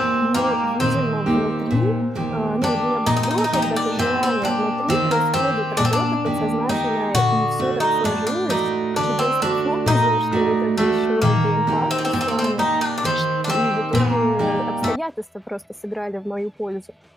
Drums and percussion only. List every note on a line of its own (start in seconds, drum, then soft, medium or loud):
0.36 darbuka tek medium
0.59 darbuka tek soft
0.82 darbuka tek medium
0.82 darbuka dum medium
1.05 darbuka tek soft
1.27 darbuka tek medium
1.72 darbuka dum medium
2.17 darbuka tek medium
2.40 darbuka tek soft
2.62 darbuka tek medium
2.85 darbuka tek soft
3.07 darbuka dum medium
3.53 darbuka tek medium
3.98 darbuka tek medium
4.43 darbuka tek medium
4.89 darbuka tek medium
5.34 darbuka tek medium
5.57 darbuka tek soft
5.80 darbuka dum medium
6.25 darbuka tek medium
6.70 darbuka tek medium
7.14 darbuka dum medium
7.61 darbuka tek medium
8.05 darbuka tek medium
8.50 darbuka tek medium
8.94 darbuka tek medium
9.18 darbuka tek soft
9.40 darbuka tek medium
9.64 darbuka tek soft
9.86 darbuka dum loud
10.31 darbuka tek medium
10.77 darbuka tek medium
11.22 darbuka dum loud
11.67 darbuka tek medium
12.13 darbuka tek medium
12.59 darbuka tek medium
13.03 darbuka tek medium
13.27 darbuka tek soft
13.48 darbuka tek medium
13.72 darbuka tek soft
13.94 darbuka dum loud
14.39 darbuka tek medium
14.84 darbuka tek medium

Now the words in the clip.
но, видимо, внутри, э, ну вот у меня было когда-то желание, внутри происходит работа подсознательная, и все так сложилось чудесным образом, что вот это еще геймпак Руслана, и в итоге обстоятельства просто сыграли в мою пользу.